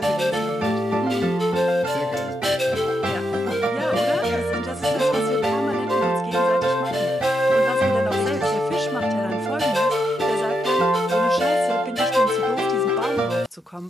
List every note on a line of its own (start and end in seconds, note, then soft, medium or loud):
0.02 0.61 D3 medium
0.02 0.31 A4 medium
0.02 0.31 D5 medium
0.02 0.20 D5 loud
0.02 0.32 F5 medium
0.18 0.32 C5 medium
0.31 0.80 A3 soft
0.31 0.80 D4 soft
0.31 0.81 F4 medium
0.31 0.47 A4 soft
0.31 0.65 A4 medium
0.31 0.47 D5 medium
0.31 0.46 F5 medium
0.47 0.60 D5 soft
0.47 0.61 F5 soft
0.61 1.20 A2 medium
0.61 1.08 G4 medium
0.61 0.90 A4 medium
0.61 0.91 D5 medium
0.61 0.91 F5 medium
0.91 1.16 A3 soft
0.91 1.17 D4 soft
0.91 1.16 F4 medium
0.91 1.07 A4 medium
0.91 1.06 D5 medium
0.91 1.05 F5 medium
1.06 1.41 G4 medium
1.06 1.21 D5 soft
1.06 1.21 F5 medium
1.22 1.81 F3 medium
1.22 1.51 A4 medium
1.22 1.52 C5 medium
1.22 1.52 F5 medium
1.39 1.54 A4 medium
1.52 2.00 C4 soft
1.52 2.01 F4 soft
1.52 1.68 A4 medium
1.52 2.01 A4 soft
1.52 1.67 C5 medium
1.52 1.82 C5 medium
1.52 1.67 F5 medium
1.68 1.83 C5 soft
1.68 1.83 F5 medium
1.83 2.41 C3 medium
1.83 2.11 A4 medium
1.83 2.11 C5 medium
1.83 2.12 F5 medium
1.87 2.27 D5 loud
2.12 2.37 C4 soft
2.12 2.37 F4 soft
2.12 2.28 A4 medium
2.12 2.37 A4 medium
2.12 2.27 C5 medium
2.12 2.27 F5 medium
2.28 2.41 C5 soft
2.28 2.42 F5 medium
2.42 3.01 C3 medium
2.42 2.71 E4 medium
2.42 2.72 G4 medium
2.42 2.71 C5 medium
2.42 2.57 D5 loud
2.42 2.71 E5 medium
2.42 2.72 G5 medium
2.59 2.77 C5 loud
2.72 3.21 C4 medium
2.72 2.88 E4 medium
2.72 3.21 E4 soft
2.72 3.21 G4 medium
2.72 3.04 A4 medium
2.72 2.87 C5 medium
2.72 2.87 E5 medium
2.72 2.87 G5 medium
2.88 3.02 E4 soft
2.88 3.02 C5 medium
2.88 3.03 G5 soft
3.02 3.61 G2 medium
3.02 3.32 E4 medium
3.02 3.33 G4 medium
3.02 3.51 G4 medium
3.02 3.33 C5 medium
3.02 3.32 E5 medium
3.02 3.33 G5 medium
3.32 3.56 C4 soft
3.32 3.57 E4 soft
3.32 3.48 E4 medium
3.32 3.57 G4 medium
3.32 3.47 C5 medium
3.32 3.48 E5 medium
3.32 3.46 G5 medium
3.47 3.63 E4 soft
3.47 3.79 A#4 medium
3.47 3.61 C5 soft
3.47 3.62 G5 soft
3.62 4.21 A#2 medium
3.62 3.91 A#4 medium
3.62 3.92 D5 medium
3.62 3.92 F5 medium
3.78 3.97 C5 medium
3.78 3.95 D5 medium
3.92 4.40 A#3 medium
3.92 4.40 D4 soft
3.92 4.40 F4 soft
3.92 4.07 A#4 medium
3.92 4.07 D5 medium
3.92 4.25 D5 loud
3.92 4.06 F5 medium
3.92 4.25 F5 medium
4.07 4.21 D5 soft
4.07 4.22 F5 medium
4.22 4.81 F2 medium
4.22 4.51 A#4 medium
4.22 4.59 A#4 medium
4.22 4.52 D5 medium
4.22 4.68 D5 medium
4.22 4.52 F5 medium
4.52 4.77 A#3 soft
4.52 4.77 D4 soft
4.52 4.77 F4 medium
4.52 4.67 A#4 medium
4.52 4.67 D5 medium
4.52 4.66 F5 medium
4.67 4.82 D5 soft
4.67 4.82 F5 medium
4.82 5.41 D3 medium
4.82 5.11 A4 medium
4.82 5.12 D5 medium
4.82 5.00 D5 medium
4.82 5.00 D5 loud
4.82 5.13 F5 medium
4.98 5.15 C5 medium
4.98 5.14 C5 medium
5.12 5.60 A3 soft
5.12 5.60 D4 soft
5.12 5.61 F4 medium
5.12 5.27 A4 medium
5.12 5.45 A4 medium
5.12 5.27 D5 medium
5.12 5.26 F5 medium
5.27 5.41 D5 soft
5.27 5.42 F5 medium
5.42 6.00 A2 medium
5.42 5.87 G4 medium
5.42 5.72 A4 medium
5.42 5.72 D5 medium
5.42 5.87 D5 medium
5.42 5.73 F5 medium
5.72 5.96 A3 medium
5.72 5.96 D4 soft
5.72 5.96 F4 medium
5.72 5.87 A4 medium
5.72 5.87 D5 medium
5.72 5.86 F5 medium
5.88 6.16 G4 medium
5.88 6.15 C5 medium
5.88 6.01 D5 soft
5.88 6.01 F5 medium
6.01 6.60 F3 medium
6.01 6.31 A4 medium
6.01 6.32 C5 medium
6.01 6.32 F5 medium
6.31 6.79 C4 soft
6.31 6.80 F4 soft
6.31 6.80 A4 medium
6.31 6.47 A4 medium
6.31 6.60 C5 medium
6.31 6.47 C5 medium
6.31 6.46 F5 medium
6.47 6.61 C5 soft
6.47 6.62 F5 medium
6.61 7.19 C3 medium
6.61 6.91 A4 medium
6.61 6.83 C5 medium
6.61 6.84 C5 medium
6.61 6.92 C5 medium
6.61 6.92 F5 medium
6.85 6.94 F5 medium
6.90 7.15 C4 soft
6.90 7.15 F4 soft
6.90 7.15 A4 soft
6.90 7.07 A4 medium
6.90 7.06 C5 medium
6.90 7.24 D5 medium
6.90 6.98 E5 medium
6.90 7.05 F5 medium
6.97 7.24 D5 medium
7.07 7.20 C5 soft
7.07 7.21 F5 soft
7.20 7.79 C3 medium
7.20 7.50 E4 medium
7.20 7.51 G4 medium
7.20 8.11 C5 loud
7.20 7.51 C5 medium
7.20 8.11 C5 medium
7.20 7.50 E5 medium
7.20 7.52 G5 medium
7.49 7.98 C4 medium
7.49 7.98 E4 soft
7.49 7.66 E4 medium
7.49 7.99 G4 medium
7.49 7.67 C5 medium
7.49 7.66 E5 medium
7.49 7.66 G5 medium
7.67 7.80 E4 soft
7.67 7.80 C5 soft
7.67 7.81 G5 medium
7.81 8.39 G2 medium
7.81 8.10 E4 medium
7.81 8.11 G4 medium
7.81 8.10 C5 medium
7.81 8.09 E5 medium
7.81 8.10 G5 medium
8.10 8.34 C4 soft
8.10 8.34 E4 soft
8.10 8.26 E4 medium
8.10 8.35 G4 medium
8.10 8.39 G4 medium
8.10 8.16 A4 medium
8.10 8.25 C5 medium
8.10 8.26 E5 medium
8.10 8.24 G5 medium
8.15 8.39 G4 medium
8.26 8.40 E4 soft
8.26 8.41 C5 soft
8.26 8.41 G5 medium
8.40 8.98 D3 medium
8.40 8.70 A4 medium
8.40 8.69 A4 medium
8.40 8.70 A4 medium
8.40 8.70 D5 medium
8.40 8.71 F5 medium
8.70 9.18 D4 soft
8.70 9.18 F4 soft
8.70 9.18 A4 medium
8.70 8.86 A4 medium
8.70 9.27 D5 medium
8.70 8.86 D5 medium
8.70 8.76 E5 medium
8.70 8.86 F5 medium
8.75 9.27 D5 medium
8.87 9.01 D5 soft
8.87 9.01 F5 soft
9.00 9.58 A2 medium
9.00 9.29 A4 medium
9.00 9.30 D5 medium
9.00 9.30 F5 medium
9.29 9.53 D4 soft
9.29 9.53 F4 soft
9.29 9.54 A4 medium
9.29 9.45 A4 medium
9.29 9.46 D5 medium
9.29 9.44 F5 medium
9.46 9.60 D5 soft
9.46 9.60 F5 medium
9.59 10.76 D3 medium
9.59 9.88 A4 medium
9.59 9.76 D5 medium
9.59 9.76 D5 loud
9.59 9.90 D5 medium
9.59 9.90 F5 medium
9.74 9.92 C5 loud
9.74 9.89 C5 medium
9.89 10.05 A4 medium
9.89 10.21 A4 medium
9.89 9.95 C5 medium
9.89 10.05 D5 medium
9.89 10.03 F5 medium
9.94 10.21 A4 medium
10.05 10.19 D5 soft
10.05 10.20 F5 medium
10.19 10.77 D4 soft
10.19 10.77 F4 soft
10.19 10.63 G4 medium
10.19 10.77 A4 medium
10.19 10.48 A4 medium
10.19 10.64 D5 medium
10.19 10.48 D5 medium
10.19 10.49 F5 medium
10.49 10.64 A4 medium
10.49 10.64 D5 medium
10.49 10.63 F5 medium
10.64 10.95 G4 medium
10.64 10.97 C5 medium
10.64 10.79 D5 soft
10.64 10.79 F5 soft
10.78 11.94 F3 medium
10.78 11.09 A4 medium
10.78 11.09 C5 medium
10.78 11.10 F5 medium
10.93 11.10 A4 medium
11.08 11.24 A4 medium
11.08 11.38 C5 loud
11.08 11.24 C5 medium
11.08 11.13 C#5 medium
11.08 11.23 F5 medium
11.12 11.37 C5 medium
11.24 11.39 C5 soft
11.24 11.39 F5 medium
11.37 11.96 C4 soft
11.37 11.96 F4 soft
11.37 11.96 A4 medium
11.37 11.68 A4 medium
11.37 11.68 C5 medium
11.37 11.80 D5 loud
11.37 11.80 F5 medium
11.37 11.69 F5 medium
11.69 11.84 A4 medium
11.69 11.83 C5 medium
11.69 11.82 F5 medium
11.83 11.98 C5 soft
11.83 11.98 F5 medium
11.96 13.13 C3 medium
11.96 12.28 E4 medium
11.96 12.28 G4 medium
11.96 12.28 C5 medium
11.96 12.11 D5 loud
11.96 12.27 E5 medium
11.96 12.12 G5 loud
11.96 12.28 G5 medium
12.12 12.26 C5 loud
12.12 12.27 C5 medium
12.26 12.43 E4 medium
12.26 12.55 A4 medium
12.26 12.43 C5 medium
12.26 12.43 E5 medium
12.26 12.42 G5 medium
12.43 12.57 E4 medium
12.43 12.57 C5 soft
12.43 12.58 G5 medium
12.56 13.15 C4 medium
12.56 13.15 E4 soft
12.56 12.87 E4 medium
12.56 13.03 G4 medium
12.56 13.15 G4 medium
12.56 12.87 G4 medium
12.56 12.88 C5 medium
12.56 12.86 E5 medium
12.56 12.88 G5 medium
12.87 13.03 E4 medium
12.87 13.02 C5 medium
12.87 13.02 E5 medium
12.87 13.01 G5 medium
13.01 13.18 E4 soft
13.01 13.29 A#4 medium
13.01 13.17 C5 soft
13.01 13.30 D5 medium
13.01 13.17 G5 soft
13.16 13.46 A#2 medium
13.16 13.46 A#4 medium
13.16 13.46 D5 medium
13.16 13.46 F5 medium
13.30 13.44 C5 medium
13.30 13.45 D5 medium